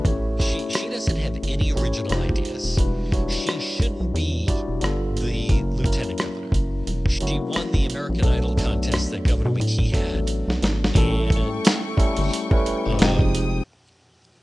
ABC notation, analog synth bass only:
X:1
M:4/4
L:1/16
Q:"Swing 16ths" 1/4=88
K:Amix
V:1 name="Analog synth bass" clef=bass
A,,,3 z3 A,,,2 G,,,2 A,,, z =F,,, G,,, z _E,,, | E,,,4 z2 B,,, B,,, E,,2 z E,,, G,,,4 | F,,,3 z3 F,,,2 E,,,2 G,,, z F,,, F,,, z ^A,,, | B,,,4- B,,, z B,,, B,, A,,2 z A,,,2 B,,, ^G,,,2 |
A,,,3 z3 G,,, G,,, z2 F,,, F,,, =F,,,4 |]